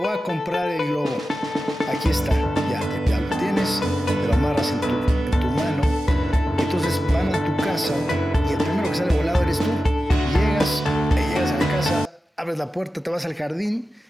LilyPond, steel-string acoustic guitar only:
\new Staff \with { instrumentName = "Steel-string acoustic guitar" } { \time 4/4 \key d \major \tempo 4 = 119 r1 | <g b d' a'>8 <b d' a'>8 <g b d' a'>8 <b d' a'>8 <g b d' a'>8 <b d' a'>8 <g b d' a'>8 <b d' a'>8 | <g b d' a'>8 <b d' a'>8 <g b d' a'>8 <b d' a'>8 <g b d' a'>8 <b d' a'>8 <g b d' a'>8 <b d' a'>8 | <fis d' e' a'>8 <d' e' a'>8 <fis d' e' a'>8 <d' e' a'>8 <fis d' e' a'>8 <d' e' a'>8 <fis d' e' a'>8 <d' e' a'>8 |
<fis d' e' a'>8 <d' a'>8 <fis d' e' a'>8 <d' e' a'>8 <fis d' e' a'>8 <d' e'>8 <fis d' e' a'>8 <d' e' a'>8 | <d a d' fis'>8 <a d' fis'>8 <d a d' fis'>8 <a d' fis'>8 <d a d' fis'>8 <a d' fis'>8 <d a d' fis'>8 <a d' fis'>8 | }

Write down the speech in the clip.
voy a comprar el globo. Aquí está, ya, ya lo tienes, te lo amarras en tu, en tu mano entonces van a tu casa y el primero que sale volado eres tú. Llegas, llegas a la casa, abres la puerta, te vas al jardín